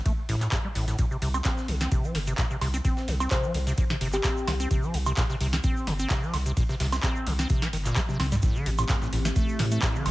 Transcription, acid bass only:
0.06 0.13 A3 medium
0.29 0.36 A1 medium
0.41 0.47 A2 medium
0.52 0.59 G2 medium
0.65 0.68 G3 medium
0.75 0.86 A2 medium
0.88 0.97 A2 medium
1.11 1.17 C3 medium
1.22 1.29 C3 medium
1.34 1.38 C4 medium
1.45 1.70 C4 medium
1.68 1.75 C3 loud
1.81 1.90 C4 medium
1.92 2.06 C3 medium
2.04 2.16 F3 medium
2.15 2.19 C3 medium
2.27 2.33 C3 medium
2.38 2.45 A#2 medium
2.51 2.57 C3 medium
2.61 2.68 C3 medium
2.74 2.77 C4 medium
2.85 3.09 C4 medium
3.08 3.15 C3 medium
3.20 3.29 C4 medium
3.31 3.45 C3 medium
3.44 3.56 F3 medium
3.55 3.59 C3 medium
3.67 3.73 C3 medium
3.78 3.85 A#2 medium
3.90 3.96 C3 medium
4.01 4.08 C3 medium
4.13 4.17 C4 medium
4.24 4.49 C4 medium
4.48 4.54 C3 loud
4.60 4.69 C4 medium
4.71 4.85 C3 medium
4.83 4.96 F3 medium
4.94 4.98 C3 medium
5.06 5.12 C3 medium
5.17 5.24 A#2 medium
5.30 5.36 C3 medium
5.41 5.47 C3 medium
5.53 5.57 C4 medium
5.64 5.89 C4 medium
5.87 5.94 C3 medium
5.99 6.08 C4 medium
6.10 6.24 C3 medium
6.23 6.35 F3 medium
6.34 6.38 C3 medium
6.46 6.52 C3 medium
6.57 6.64 A#2 medium
6.69 6.75 C3 medium
6.80 6.87 C3 medium
6.92 6.96 C4 medium
7.03 7.28 C4 medium
7.27 7.33 C3 loud
7.39 7.48 C4 medium
7.50 7.64 C3 medium
7.62 7.68 F3 medium
7.73 7.77 D#3 medium
7.86 7.98 A#2 medium
7.96 8.00 C4 loud
8.09 8.18 C3 loud
8.20 8.26 C4 medium
8.32 8.36 G3 loud
8.43 8.57 A2 medium
8.55 8.68 D3 medium
8.66 8.70 A2 medium
8.79 8.85 A2 medium
8.89 8.96 G2 medium
9.02 9.08 A2 medium
9.13 9.20 A2 medium
9.25 9.29 A3 medium
9.36 9.61 A3 medium
9.59 9.66 A2 medium
9.72 9.81 A3 medium
9.82 9.96 A2 medium
9.95 10.07 D3 medium
10.06 10.10 A2 medium

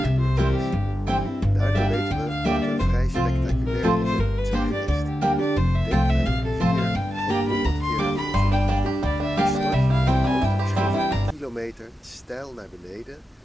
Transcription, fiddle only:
0.03 0.19 E5 medium
0.19 0.39 C5 medium
0.37 0.55 A#4 medium
0.54 0.89 G4 medium
1.60 1.77 D5 medium
1.75 1.95 E5 medium
1.93 2.13 F5 loud
2.11 2.27 G5 medium
2.28 2.46 F5 medium
2.45 2.63 E5 medium
2.62 2.78 D5 loud
2.79 2.90 C5 medium
3.66 3.85 A#4 medium
3.83 4.01 A4 medium
4.02 4.21 C5 loud
4.20 4.39 A#4 medium
4.38 4.56 B4 loud
4.54 4.71 C5 medium
4.72 4.87 D5 medium
4.88 5.04 D5 medium
5.06 5.24 G4 medium
5.23 5.39 A#4 medium
5.40 5.58 D5 loud
5.57 5.76 C5 medium
5.75 5.93 E5 loud
5.91 6.11 G5 loud
6.10 6.27 E5 loud
6.25 6.43 F5 loud
6.44 6.62 A4 medium
6.61 6.79 C5 medium
6.78 6.96 F5 loud
6.95 7.12 G5 medium
7.12 7.31 A5 loud
7.30 7.47 A#5 medium
7.47 7.67 B5 loud
7.65 7.81 A#5 loud
7.82 8.00 C6 loud
7.99 8.16 D6 loud
8.16 8.35 B5 loud
8.34 8.51 C6 loud
8.52 8.62 G5 loud
9.04 9.20 D5 medium
9.22 9.40 E5 loud
9.39 9.56 F5 medium
9.57 9.75 G5 loud
9.74 9.90 E5 loud
9.91 10.09 F5 loud
10.07 10.28 G5 loud
10.26 10.45 G#5 loud
10.44 10.60 G5 medium
10.61 10.80 C5 medium
10.78 10.94 E5 medium
10.95 11.13 G5 loud
11.12 11.29 A#5 loud

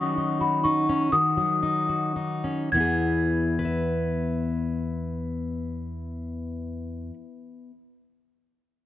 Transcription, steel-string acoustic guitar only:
0.00 1.09 D#3 medium
0.00 1.09 F#3 soft
0.00 0.88 C#4 soft
0.00 0.17 D#4 soft
0.00 0.40 F#4 medium
0.17 0.63 D#4 soft
0.41 1.10 F#4 medium
0.65 1.10 D#4 soft
0.89 1.10 C#4 soft
1.12 2.69 D#3 medium
1.12 1.88 F#4 medium
1.37 2.68 F#3 soft
1.63 2.15 D#4 soft
1.89 2.69 F#4 soft
2.16 2.69 D#4 soft
2.44 2.69 C#4 soft
2.72 7.09 E2 soft
2.72 7.12 E3 soft
2.76 7.13 B3 soft
2.76 3.59 E4 soft
2.80 3.65 G#4 soft
3.59 7.71 B4 soft
3.65 7.74 E5 soft

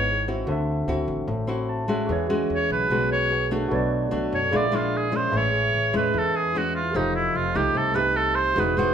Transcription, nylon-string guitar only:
0.00 0.46 G#2 soft
0.28 0.85 C4 medium
0.28 0.85 E4 medium
0.28 0.85 F#4 medium
0.48 1.26 D3 medium
0.88 1.28 C4 medium
0.88 1.28 E4 medium
0.88 1.29 F#4 medium
1.27 2.07 A2 soft
1.47 1.85 C4 medium
1.47 1.85 E4 medium
1.47 1.86 F#4 medium
1.88 2.26 G#3 medium
1.88 2.26 C#4 medium
1.88 2.26 F#4 medium
2.10 2.88 E3 medium
2.30 2.87 G#3 medium
2.30 2.87 C#4 medium
2.30 2.87 F#4 medium
2.90 3.69 B2 soft
2.90 3.30 G#3 soft
2.90 3.31 C#4 soft
2.90 3.31 F#4 medium
3.51 4.08 A3 medium
3.51 4.08 D4 medium
3.51 4.09 F#4 medium
3.71 4.50 B2 medium
4.11 4.38 A3 medium
4.11 4.38 D4 medium
4.11 4.39 F#4 medium
4.52 5.31 A#2 soft
4.52 4.64 G#3 soft
4.52 4.64 D4 soft
4.52 4.64 E4 medium
4.72 5.09 G#3 medium
4.72 5.09 D4 medium
4.72 5.10 E4 medium
5.12 5.49 G#3 medium
5.12 5.49 C#4 medium
5.12 5.50 E4 medium
5.32 6.11 A2 medium
5.93 6.51 G#3 medium
5.93 6.51 C#4 medium
5.93 6.51 E4 medium
6.14 6.92 E3 soft
6.55 6.80 G#3 medium
6.55 6.81 C#4 medium
6.55 6.81 E4 medium
6.94 7.73 F3 medium
6.94 7.34 A3 medium
6.94 7.35 D#4 medium
6.94 7.35 G4 medium
7.55 7.92 A3 medium
7.55 7.92 D#4 medium
7.55 7.92 G4 medium
7.75 8.53 C3 soft
7.94 8.52 A3 medium
7.94 8.52 D#4 medium
7.94 8.53 G4 medium
8.57 8.94 E3 medium
8.57 8.74 G#3 medium
8.57 8.73 D#4 medium
8.57 8.74 F#4 medium
8.77 8.94 G#3 medium
8.77 8.94 D#4 medium
8.77 8.94 F#4 medium

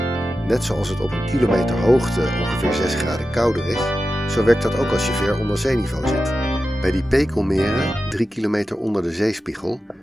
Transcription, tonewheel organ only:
0.00 0.32 F3 soft
0.00 0.32 A3 soft
0.00 0.33 C4 medium
0.00 0.15 F4 medium
0.15 1.26 D4 medium
1.11 1.46 F3 soft
1.11 1.47 A3 soft
1.11 1.47 C4 soft
1.51 2.61 F3 medium
1.51 2.61 A#3 soft
1.51 2.61 D4 medium
2.26 2.46 C5 medium
2.44 2.53 A#4 medium
2.63 3.14 F#3 medium
2.63 3.15 A3 medium
2.63 3.15 C4 medium
2.63 2.84 A4 medium
2.83 3.01 D5 medium
2.99 3.18 C5 medium
3.19 3.40 D5 medium
3.37 3.57 C5 medium
3.58 3.78 D5 loud
3.74 4.88 G3 soft
3.74 4.90 B3 medium
3.74 4.89 D4 medium
3.74 3.94 B4 medium
3.92 4.12 D5 medium
4.13 4.34 B4 medium
4.32 4.41 D5 medium
4.50 4.72 D5 medium
4.71 4.77 B4 medium
4.83 4.91 A#4 medium
4.89 5.25 G3 medium
4.89 5.26 B3 soft
4.89 5.26 D4 medium
4.89 5.30 B4 medium
5.28 5.63 G4 medium
5.64 5.86 G4 medium
5.84 6.05 B4 medium
6.05 6.56 G3 medium
6.05 6.56 C4 soft
6.05 6.57 D#4 medium
6.05 6.23 C5 medium
6.26 6.45 A#4 medium
6.43 6.63 D5 medium
6.64 6.99 C5 medium
7.58 7.92 G3 soft
7.58 7.92 C4 soft
7.58 7.92 D#4 medium
7.58 7.78 D#5 medium
7.78 7.97 F5 medium
7.95 8.11 D#5 medium

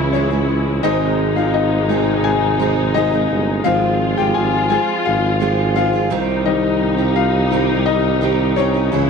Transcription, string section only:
0.00 0.81 C#3 medium
0.00 6.08 G#3 medium
0.00 0.81 E4 medium
0.85 3.64 C3 medium
0.85 3.63 D#4 medium
3.65 6.09 F4 medium
6.13 8.91 G3 medium
6.13 8.91 D#4 medium
8.93 9.10 C#3 medium
8.93 9.10 G#3 medium
8.93 9.10 E4 medium

